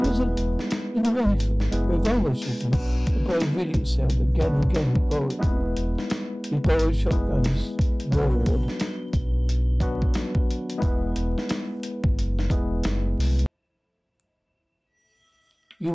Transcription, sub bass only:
X:1
M:4/4
L:1/16
Q:"Swing 16ths" 1/4=89
K:Bdor
V:1 name="Sub bass" clef=bass
E,,,2 E,,, z4 G,,,3 F,,,3 z3 | B,,,2 z4 B,,,6 z4 | E,,,2 E,,, z4 G,,,3 F,,,3 z3 | B,,,2 z4 B,,,6 z4 |
E,,,2 E,,, z4 G,,, F,,,2 E,,,2 F,,,2 =C,,2 |]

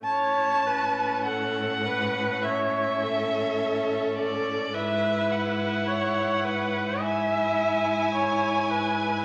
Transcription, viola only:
X:1
M:4/4
L:1/8
Q:1/4=52
K:A
V:1 name="Viola"
c B A B c A3 | B2 c B e2 c B |]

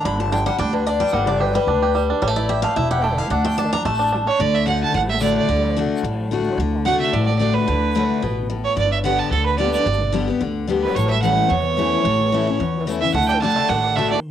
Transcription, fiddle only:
X:1
M:4/4
L:1/8
Q:1/4=220
K:D
V:1 name="Fiddle"
z8 | z8 | z8 | z6 z c |
d e f a f e d d- | d2 z6 | z2 f e d d d B- | B4- B z2 c |
d e f a A B d d- | d2 z4 z B | c e f2 c4- | c6 z e |
f g a2 f2 e d |]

